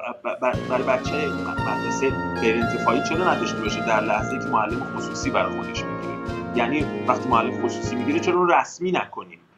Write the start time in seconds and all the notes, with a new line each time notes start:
0.53 A#1 F3 C#4 C#5 C#6, concert bass drum, snare, crash
0.79 C#4 F4 A#4 D#5 D#6
1.05 F2 F5 F6, concert bass drum, snare
1.31 C#4 F4 A#4 F5 F6
1.57 A#1 A#5 A#6, concert bass drum, snare
1.83 C#4 F4 A#4
2.09 F2, concert bass drum
2.35 C#4 F4 A#4 G#5 G#6, snare
2.60 A#1 D#3 A3 F5 F6, concert bass drum, snare
2.88 C4 D#4 A4
3.14 A#1 D#5 D#6, concert bass drum, snare
3.39 C4 D#4 A4 D#5 D#6
3.65 A#1 F5 F6, concert bass drum, snare
3.92 C4 D#4 A4
4.18 A#1, concert bass drum
4.44 C4 D#4 A4, snare
4.70 A#1 F3 A#3 F4 A#4 C#5, concert bass drum, snare, crash
4.96 A#3 C#4 D#4 F4, snare
5.10 snare
5.22 F2 D#5, concert bass drum, snare
5.49 A#3 C#4 F4
5.62 snare
5.74 A#1 C#4 C#5, concert bass drum
6.01 A#3 C#4 F4, snare
6.27 F2 F4 C5, concert bass drum, snare
6.53 A#3 C#4 F4 A#4, snare
6.79 G#2 F3 A#3 D4 F4 G#4 A#4, concert bass drum, snare
7.06 A#3 D4 F4, snare
7.19 snare
7.31 G#2 G#4, concert bass drum, snare
7.58 A#3 D4 F4 G#4
7.71 snare
7.83 G#2 G#4, concert bass drum
8.10 A#3 D4 F4, snare